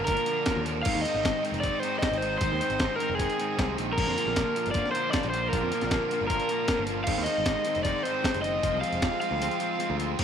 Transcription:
Already playing: F3 A#3 D4 A#4 D5 F5 D6
0.00 G1
0.05 A#2 A#4, kick, closed hi-hat
0.11 A#2 D3 F3 A#3 D4
0.17 closed hi-hat
0.26 A#2, closed hi-hat
0.31 A#2 D3 F3 A#3 D4
0.46 kick, snare, closed hi-hat
0.50 A#2 D3 F3 A#3 D4
0.56 D#2
0.66 A#2 D3 F3 A#3 D4, closed hi-hat
0.83 G#1 G#2 D#3 C5 F5 G#5, kick, crash
0.87 G#3 C4 D#4 D#5 D#6
0.95 D#2
1.01 G#2 D#5, closed hi-hat
1.06 D#3 G#3 C4 D#4
1.14 G#1, snare
1.24 G#2 D#3 G#3 C4 D#4, kick, snare, closed hi-hat
1.45 G#2 D#3 G#3 C4 D#4, closed hi-hat
1.52 F1, closed hi-hat
1.60 D#3 D5, kick, closed hi-hat
1.64 G#2 G#3 C4 D#4
1.80 G#2 C5, closed hi-hat
1.84 D#3 G#3 C4 D#4
1.99 D#5, kick, closed hi-hat
2.03 G#2 D#3 G#3 C4 D#4, snare
2.11 G#1, closed hi-hat
2.18 C5
2.22 G#2 D#3 G#3 C4 D#4, closed hi-hat
2.38 G#1 C5, kick, closed hi-hat
2.42 G#2 D#3 G#3 C4 D#4
2.52 D#2
2.61 G#2 D#3 G#3 C4 D#4, closed hi-hat
2.70 G#1, closed hi-hat
2.78 G#2, kick, snare, closed hi-hat
2.82 G#2 D#3 G#3 C4 D#4
2.96 A#4
3.00 G#2 D#3 G#3 C4 D#4, closed hi-hat
3.09 F1
3.15 G#4
3.20 G#2 D#3 G#3 C4 D#4, kick, closed hi-hat
3.30 closed hi-hat
3.40 G#2 D#3 G#3 C4 D#4, closed hi-hat
3.58 C2 G#2 D#3 G#3 C4 D#4, kick, snare, closed hi-hat
3.78 A#1 G#2 D#3 G#3 C4 D#4, closed hi-hat
3.93 A#4 D5 F5
3.97 A#1 A#2 D3 F3 A#3 D4 F4 A#4 D6, kick, crash
4.07 F2
4.17 A#2 D3 F3 A#3 D4 F4, closed hi-hat
4.26 A#1, snare
4.36 A#2 D3 F3 A#3 D4 F4, kick, snare, closed hi-hat
4.56 A#2 D3 F3 A#3 D4 F4, closed hi-hat
4.66 G1, closed hi-hat
4.71 D5, kick, closed hi-hat
4.75 A#2 D3 F3 A#3 D4 F4
4.86 snare
4.91 A#2 C5, closed hi-hat
4.95 D3 F3 A#3 D4 F4
5.10 D5, snare, closed hi-hat
5.14 A#2 D3 F3 A#3 D4 F4, kick
5.23 A#1, closed hi-hat
5.30 C5, closed hi-hat
5.34 A#2 D3 F3 A#3 D4 F4
5.49 A#4
5.53 A#1 A#2 D3 F3 A#3 D4 F4, kick, closed hi-hat
5.62 F2
5.72 A#2 D3 F3 A#3 D4 F4, closed hi-hat
5.81 A#1, snare, closed hi-hat
5.91 A#2 D3 F3 A#3 D4 F4, kick, snare, closed hi-hat
6.11 A#2 D3 F3 A#3 D4 F4, closed hi-hat
6.21 G1
6.27 A#2 D3 F3 A#3 F4 A#4, kick, closed hi-hat
6.31 D4
6.40 closed hi-hat
6.49 A#2 D3 F3 A#3 D4 F4, closed hi-hat
6.68 A#2 D3 F3 A#3 D4 F4, kick, snare, closed hi-hat
6.79 G1
6.87 A#2 D3 F3 A#3 F4, closed hi-hat
6.91 D4
7.04 G#1 G#2 D#3 G#3 C4 G#4 C5 F5 C6, kick, crash
7.08 D#4 D#5
7.18 D#2
7.24 G#2 D#3 G#3 C4 D#4 D#5, closed hi-hat
7.38 G#1
7.45 G#2 D#3 G#3 C4 D#4, kick, snare, closed hi-hat
7.65 G#2 D#3 G#3 C4 D#4, closed hi-hat
7.75 F1, closed hi-hat
7.83 G#2 D#3 G#3 C4 D#4 D5, kick, closed hi-hat
8.03 G#2 D#3 G#3 C4 D#4 C5, closed hi-hat
8.23 G#2 D#3 G#3 C4 D#4, kick, snare, closed hi-hat
8.34 F#1, closed hi-hat
8.42 G#2 D#3 G#3 C4 D#4 D#5, closed hi-hat
8.62 F1 F3 G#3 C4 F4 G#4 C5 F5 C6, kick, closed hi-hat
8.74 C2
8.81 F3 G#3 C4 F4 F5, closed hi-hat
8.93 F1, closed hi-hat
9.02 F3 G#3 C4 F4, kick, snare, closed hi-hat
9.21 F3 G#3 C4 F4 F5, closed hi-hat
9.31 D2
9.41 F3 G#3 C4 F4, closed hi-hat
9.51 closed hi-hat
9.60 F3 G#3 C4 F4, closed hi-hat
9.79 F3 G#3 C4 F4, closed hi-hat
9.90 D2
9.99 F3 G#3 C4 F4, closed hi-hat
10.19 D#2 D#3 A#3, kick, crash

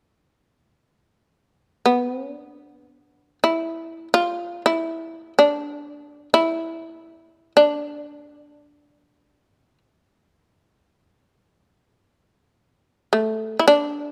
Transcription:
1.86 B3
2.11 C4
2.22 C#4
2.34 D4
3.44 E4
4.14 F4
4.66 E4
5.39 D4
6.34 E4
7.57 D4
13.13 A3
13.59 E4
13.68 D4

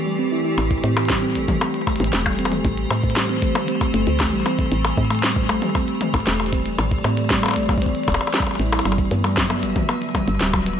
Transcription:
Already playing: E3 A3 G4 B4 D5
0.06 G3
0.19 C4
0.32 E4
0.45 E4
0.58 A1, closed hi-hat, percussion blips
0.71 kick, closed hi-hat
0.84 A2 C4, closed hi-hat
0.97 A3, closed hi-hat, percussion blips
1.05 closed hi-hat
1.09 G3, kick, snare, closed hi-hat
1.14 closed hi-hat
1.22 C4
1.35 A1 A3, closed hi-hat
1.48 G3, kick, closed hi-hat, high tom
1.61 C4, closed hi-hat, percussion blips
1.74 closed hi-hat
1.87 A3, kick, closed hi-hat, percussion blips
1.96 C5, closed hi-hat
2.00 A1, closed hi-hat, high tom
2.04 closed hi-hat
2.13 E1 A3, snare, closed hi-hat
2.26 G3, kick, percussion blips
2.39 C4, closed hi-hat
2.45 percussion blips
2.52 A3, closed hi-hat, high tom
2.65 A1, kick, closed hi-hat
2.78 closed hi-hat
2.91 A2 C4, closed hi-hat, percussion blips
3.04 A3, kick
3.10 closed hi-hat
3.16 G3, snare, closed hi-hat, percussion blips
3.29 C4, closed hi-hat
3.42 A1 A3, kick, closed hi-hat
3.55 G3, closed hi-hat, high tom, percussion blips
3.68 C4, closed hi-hat
3.81 kick, closed hi-hat, percussion blips
3.94 G1 A3, closed hi-hat
4.07 D2, closed hi-hat
4.20 A3, kick, snare, closed hi-hat, percussion blips
4.33 A1 G3
4.46 C4, closed hi-hat, percussion blips
4.59 A3, kick, closed hi-hat
4.72 A1, closed hi-hat
4.85 closed hi-hat, percussion blips
4.98 A2 C4, kick
5.10 A3, closed hi-hat, percussion blips
5.15 closed hi-hat
5.19 closed hi-hat
5.23 G3, snare, closed hi-hat
5.28 closed hi-hat
5.32 closed hi-hat
5.36 C4, kick
5.49 A1 A3, percussion blips
5.62 G3, closed hi-hat, high tom
5.75 C4, kick, closed hi-hat, percussion blips
5.88 closed hi-hat
6.01 A3, closed hi-hat, high tom
6.14 A1, kick, closed hi-hat, percussion blips
6.20 D5, closed hi-hat
6.27 E1 A3, snare, closed hi-hat
6.33 closed hi-hat
6.40 G3, closed hi-hat, percussion blips
6.46 closed hi-hat
6.53 C4, kick, closed hi-hat
6.66 A3, closed hi-hat
6.78 A1, closed hi-hat, high tom, percussion blips
6.91 kick, closed hi-hat
7.04 A2 C4, closed hi-hat, percussion blips
7.17 A3, closed hi-hat
7.30 G3, kick, snare, closed hi-hat
7.43 C4, closed hi-hat, percussion blips
7.46 percussion blips
7.48 percussion blips
7.51 percussion blips
7.54 A1 A3, closed hi-hat, percussion blips
7.69 G3, kick, closed hi-hat, high tom, percussion blips
7.78 kick
7.82 C4, closed hi-hat
7.86 kick
7.95 closed hi-hat
8.04 closed hi-hat
8.08 E1, kick, closed hi-hat, percussion blips
8.12 closed hi-hat, percussion blips
8.21 closed hi-hat, percussion blips
8.27 percussion blips
8.34 G3, snare, closed hi-hat, percussion blips
8.38 kick, percussion blips
8.42 percussion blips
8.47 C4, percussion blips
8.51 percussion blips
8.55 percussion blips
8.60 A1 E4, closed hi-hat
8.72 E4, closed hi-hat, percussion blips
8.79 percussion blips
8.85 G1 D3 G3 E5, closed hi-hat, percussion blips
8.92 percussion blips
8.98 kick, closed hi-hat
9.11 G2 B3, closed hi-hat
9.24 G3, closed hi-hat, percussion blips
9.37 F#3, kick, snare, closed hi-hat
9.50 B3, percussion blips
9.63 G1 G3, closed hi-hat
9.76 F#3, kick, closed hi-hat, high tom
9.85 B3 F#4 B4, closed hi-hat, percussion blips
10.02 closed hi-hat
10.15 G3, kick, closed hi-hat, high tom, percussion blips
10.28 G1, closed hi-hat
10.41 D1 G3, snare, closed hi-hat
10.54 F#3, kick, percussion blips
10.66 B3, closed hi-hat

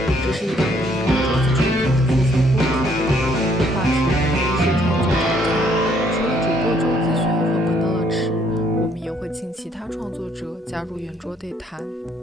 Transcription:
0.08 C2 C3, kick, open hi-hat
0.32 muted fingered electric bass stroke, muted overdriven electric guitar stroke, open hi-hat
0.47 snare
0.57 A1 A2, snare, open hi-hat
0.84 open hi-hat
1.07 C2 C3, kick, crash
1.32 C2 C3, open hi-hat
1.47 snare
1.59 A2 A3, kick, snare, open hi-hat
1.83 C2 C3, open hi-hat
2.08 C2 C3, kick, open hi-hat
2.33 C2 C3, open hi-hat
2.58 C2 C3, snare, open hi-hat
2.84 A1 A2, open hi-hat
3.09 C2 C3, kick, open hi-hat
3.34 A1 A2, open hi-hat
3.60 kick, snare, open hi-hat
3.83 C2 C3, open hi-hat
4.09 D2 D3, kick, open hi-hat
4.34 C2 C3, open hi-hat
4.59 F2 F3, snare
4.73 high tom
4.85 mid tom
4.98 floor tom
5.09 A1 A2 E3 A3 C4 E4, kick, crash
5.86 cross-stick

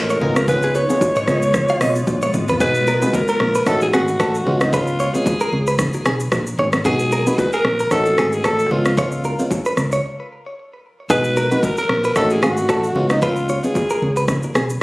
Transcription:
Already playing: A1 C#4 D#4 F#4 A4 A#4
0.10 C#5, shaker
0.21 C#2 C#3 G#3 B3 C#4 F4 G#4 A#4, mid tom, low conga
0.36 cross-stick, low bongo, shaker
0.47 B3 C#4 F4 G#4 B4, kick, low conga, shaker
0.62 G#4, shaker
0.75 B4 C#5, high bongo, shaker
0.89 B3 C#4 F4 G#4, low bongo, shaker
1.01 kick, high bongo, shaker
1.16 C#5, mid tom, shaker
1.27 C#2 B3 C#4 F4 G#4 D#5, cross-stick, low bongo, shaker
1.42 shaker
1.54 kick, cross-stick, low conga, shaker
1.68 F5, high bongo, shaker
1.81 B1 D#5, cross-stick, open hi-hat, low bongo, shaker
1.95 shaker
2.07 A#1, kick, high tom, high bongo, shaker
2.22 C#5, shaker
2.34 G#1, mid tom, low conga, shaker
2.48 B4, floor tom, low bongo, shaker
2.60 B1 B3 D#4 F#4 G#4 B4, kick, low conga, shaker
2.74 shaker
2.87 A#4, high bongo, shaker
3.01 B3 D#4 F#4 G#4 B4, low bongo, shaker
3.13 A#4, kick, high bongo, shaker
3.28 A#4, shaker
3.40 A#1, cross-stick, low bongo
3.55 B4, shaker
3.66 A1 A3 C#4 D#4 F#4 A4, kick, cross-stick, low conga, shaker
3.81 G#4, high bongo, shaker
3.93 G#1 F#4 G#4, cross-stick, low bongo, shaker
4.08 shaker
4.20 A1 A4, kick, cross-stick, high bongo, shaker
4.35 shaker
4.46 C#2 G#3 B3 C#4 F4, low conga
4.61 D#4, cross-stick, low bongo, shaker
4.72 G#3 B3 C#4 F4 B4, kick, low conga, shaker
4.87 shaker
4.99 C#5, high bongo, shaker
5.14 G#3 B3 C#4 F4 G#4, low bongo, shaker
5.26 kick, high bongo, shaker
5.40 A#4, shaker
5.53 C#2, low bongo
5.67 B4, shaker
5.79 kick, cross-stick, low conga, shaker
5.93 high bongo, shaker
6.05 B1 G#4, cross-stick, low bongo, shaker
6.20 shaker
6.32 A#1, kick, cross-stick, high bongo, shaker
6.47 shaker
6.59 G#1 C#5, low conga
6.73 cross-stick, low bongo, shaker
6.85 B1 G#3 B3 D#4 F#4 G#4, kick, low conga, shaker
6.99 shaker
7.12 A#4, high bongo, shaker
7.26 G#3 B3 D#4 F#4 B4, low bongo, shaker
7.38 B4, kick, high bongo, shaker
7.53 G#4 A#4, shaker
7.65 A#1, cross-stick, low bongo
7.79 A#4, shaker
7.91 A1 A3 C#4 D#4 F#4 A4, kick, cross-stick, low conga, shaker
8.06 high bongo, shaker
8.18 G#1 G#4, cross-stick, low bongo, shaker
8.33 G#4, shaker
8.44 A1 A4, kick, cross-stick, high bongo, shaker
8.59 shaker
8.71 C#2 G#3 B3 C#4 F4, low conga
8.85 cross-stick, low bongo, shaker
8.97 G#3 B3 C#4 F4 C#5, kick, low conga, shaker
9.12 shaker
9.24 A#4, high bongo, shaker
9.38 G#3 B3 C#4 F4, low bongo, shaker
9.51 kick, high bongo, shaker
9.65 B4, shaker
9.77 C#2, cross-stick, low bongo, shaker
9.92 C#5, shaker
11.10 B1 G#3 B3 D#4 F#4 G#4 B4, kick, low conga, shaker
11.24 shaker
11.37 A#4, high bongo, shaker
11.51 G#3 B3 D#4 F#4 B4, low bongo, shaker
11.63 A#4, kick, high bongo, shaker
11.77 A#4, shaker
11.89 A#1, cross-stick, low bongo
12.04 B4, shaker
12.16 A1 A3 C#4 D#4 F#4 A4, kick, cross-stick, low conga, shaker
12.30 G#4, high bongo, shaker
12.43 G#1 F#4 G#4, cross-stick, low bongo, shaker
12.57 shaker
12.69 A1 A4, kick, cross-stick, high bongo, shaker
12.84 shaker
12.95 C#2 G#3 B3 C#4 F4, low conga
13.10 D#4, cross-stick, low bongo, shaker
13.22 G#3 B3 C#4 F4 B4, kick, low conga, shaker
13.36 shaker
13.49 C#5, high bongo, shaker
13.63 G#3 B3 C#4 F4 G#4, low bongo, shaker
13.75 kick, high bongo, shaker
13.90 A#4, shaker
14.02 C#2, low bongo
14.16 B4, shaker
14.28 kick, cross-stick, low conga, shaker
14.43 high bongo, shaker
14.55 B1 G#4, cross-stick, low bongo, shaker
14.70 shaker

